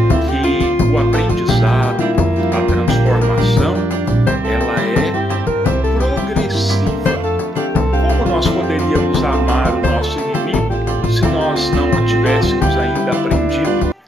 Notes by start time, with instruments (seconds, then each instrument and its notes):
Already playing: tenor saxophone C4, alto saxophone F4
0.10 upright bass D2, nylon-string guitar D3 A3 C4 F4, alto saxophone E4, cavaquinho F4 A4 C5 D5, pandeiro
0.28 alto saxophone G4, pandeiro
0.43 nylon-string guitar A3 C4 F4, cavaquinho F4 A4 C5 D5, alto saxophone F4, pandeiro
0.60 upright bass D2, cavaquinho F4 A4 C5 D5, pandeiro
0.79 upright bass A1, nylon-string guitar A2, pandeiro
0.97 nylon-string guitar A3 C4 F4, cavaquinho A4 C5 D5, pandeiro
1.13 cavaquinho F4 A4 C5 D5, alto saxophone A4, pandeiro
1.29 upright bass F2, alto saxophone F4, cavaquinho A4 C5 D5, pandeiro
1.48 upright bass A#1, nylon-string guitar A#2 G3 D4 F4, tenor saxophone A#3, cavaquinho D4 A#4 D5 G5, alto saxophone G4, pandeiro
1.67 cavaquinho A#4 D5 G5, pandeiro
1.83 pandeiro
1.99 nylon-string guitar G3 D4 F4, cavaquinho D4 A#4 D5 G5, alto saxophone E4, pandeiro
2.18 upright bass F2, nylon-string guitar F3, pandeiro
2.36 nylon-string guitar G3 D4 F4, cavaquinho A#4 D5 G5, pandeiro
2.52 cavaquinho D4 A#4 D5 G5, alto saxophone F4, pandeiro
2.68 upright bass F2, cavaquinho A#4 D5 G5, pandeiro
2.88 upright bass A#1, nylon-string guitar A#2 G3 D4 F4, cavaquinho D4 A#4 D5 G5, alto saxophone G4, pandeiro
3.06 alto saxophone A4, pandeiro
3.21 cavaquinho D4 A#4 D5 G5, alto saxophone A#4, pandeiro
3.38 upright bass A#1, nylon-string guitar G3 D4 F4, cavaquinho D4 A#4 D5 G5, pandeiro
3.57 upright bass F2, nylon-string guitar F3, tenor saxophone D4, pandeiro
3.75 nylon-string guitar G3 D4 F4, cavaquinho A#4 D5 G5, pandeiro
3.90 cavaquinho D4 A#4 D5 G5, pandeiro
4.07 upright bass A#1, nylon-string guitar G3 C4 E4, cavaquinho A#4 D5 G5, pandeiro
4.26 upright bass C2, nylon-string guitar C3, tenor saxophone C4, cavaquinho E4 G4 C5 E5, alto saxophone C5, pandeiro
4.44 cavaquinho G4 C5 E5, alto saxophone A4, pandeiro
4.61 pandeiro
4.77 nylon-string guitar G3 C4 E4, cavaquinho E4 G4 C5 E5, alto saxophone G4, pandeiro
4.96 nylon-string guitar G2, upright bass G2, alto saxophone A4, pandeiro
5.14 nylon-string guitar G3 C4 E4, alto saxophone G4, cavaquinho G4 C5 E5, pandeiro
5.29 cavaquinho E4 G4 C5 E5, pandeiro
5.46 upright bass G2, cavaquinho G4 C5 E5, alto saxophone A#4, pandeiro
5.65 upright bass C2, nylon-string guitar C3 G3 C4 E4, cavaquinho E4 G4 C5 E5, alto saxophone C5, pandeiro
5.84 alto saxophone A4, pandeiro
5.98 cavaquinho E4 G4 C5 E5, alto saxophone G4, pandeiro
6.16 upright bass C2, nylon-string guitar G3 C4 E4, cavaquinho E4 G4 C5 E5, pandeiro
6.35 upright bass G2, nylon-string guitar G2, tenor saxophone A#3, pandeiro
6.53 nylon-string guitar G3 C4 E4, cavaquinho G4 C5 E5, pandeiro
6.69 cavaquinho E4 G4 C5 E5, pandeiro
6.86 upright bass C2, nylon-string guitar C4 D4 A4, cavaquinho G4 C5 E5, pandeiro
7.05 upright bass F2, nylon-string guitar F3, tenor saxophone A3, cavaquinho D4 A4 D5 F5, alto saxophone C5, pandeiro
7.23 alto saxophone A4, cavaquinho A4 D5 F5, pandeiro
7.39 pandeiro
7.53 nylon-string guitar C4 D4 A4, cavaquinho D4 A4 D5 F5, alto saxophone G4 A4, pandeiro
7.74 upright bass C2, nylon-string guitar C3, tenor saxophone C4, alto saxophone A4, pandeiro
7.93 nylon-string guitar C4 D4 A4, alto saxophone G4, cavaquinho A4 D5 F5, pandeiro
8.09 cavaquinho D4 A4 D5 F5, pandeiro
8.25 upright bass C2, alto saxophone F4, cavaquinho A4 D5 F5, pandeiro
8.44 upright bass F2, nylon-string guitar F3 C4 D4 A4, tenor saxophone C4, cavaquinho D4 A4 D5 F5, alto saxophone E4, pandeiro
8.62 alto saxophone G4, pandeiro
8.78 cavaquinho D4 A4 D5 F5, alto saxophone F4, pandeiro
8.95 upright bass F2, nylon-string guitar C4 D4 A4, cavaquinho D4 A4 D5 F5, pandeiro
9.14 upright bass C2, nylon-string guitar C3, pandeiro
9.32 nylon-string guitar C4 D4 A4, cavaquinho A4 D5 F5, pandeiro
9.47 cavaquinho D4 A4 D5 F5, pandeiro
9.64 upright bass E2, nylon-string guitar A3 C4 F4, cavaquinho A4 D5 F5, pandeiro
9.83 upright bass D2, nylon-string guitar D3, tenor saxophone A3, cavaquinho F4 A4 C5 D5, alto saxophone C5, pandeiro
10.01 alto saxophone A4, cavaquinho A4 C5 D5, pandeiro
10.18 pandeiro
10.34 nylon-string guitar A3 C4 F4, cavaquinho F4 A4 C5 D5, alto saxophone G4, pandeiro
10.53 upright bass A1, nylon-string guitar A2, alto saxophone A4, pandeiro
10.70 nylon-string guitar A3 C4 F4, alto saxophone G4, cavaquinho A4 C5 D5, pandeiro
10.87 cavaquinho F4 A4 C5 D5, pandeiro
11.03 upright bass A1, alto saxophone F4, cavaquinho A4 C5 D5, pandeiro
11.21 upright bass D2, nylon-string guitar D3 A3 C4 F4, tenor saxophone C4, alto saxophone E4, cavaquinho F4 A4 C5 D5, pandeiro
11.39 alto saxophone G4, pandeiro
11.55 alto saxophone F4, cavaquinho F4 A4 C5, pandeiro
11.59 cavaquinho D5
11.72 upright bass D2, nylon-string guitar A3 C4 F4, cavaquinho F4 A4 C5 D5, pandeiro
11.92 upright bass A1, nylon-string guitar A2, pandeiro
12.10 nylon-string guitar A3 C4 F4, cavaquinho A4 C5 D5, pandeiro
12.25 cavaquinho F4 A4 C5 D5, alto saxophone A4, pandeiro
12.41 upright bass D2, nylon-string guitar G3 B3, alto saxophone F4, cavaquinho A4 C5 D5, pandeiro
12.61 upright bass D2, nylon-string guitar D3, tenor saxophone E4, cavaquinho F4 G4 B4 D5, alto saxophone G4, pandeiro
12.80 cavaquinho G4 B4 D5, pandeiro
12.95 nylon-string guitar G3 B3, pandeiro
13.12 alto saxophone E4, cavaquinho F4 G4 B4 D5, pandeiro
13.31 upright bass D2, nylon-string guitar D3, tenor saxophone D4, pandeiro
13.49 cavaquinho G4 B4 D5, pandeiro
13.65 nylon-string guitar G3 B3 F4, cavaquinho F4 G4 B4 D5, alto saxophone F4, pandeiro
13.81 upright bass D2, nylon-string guitar G3 B3 F4, cavaquinho B4 D5, pandeiro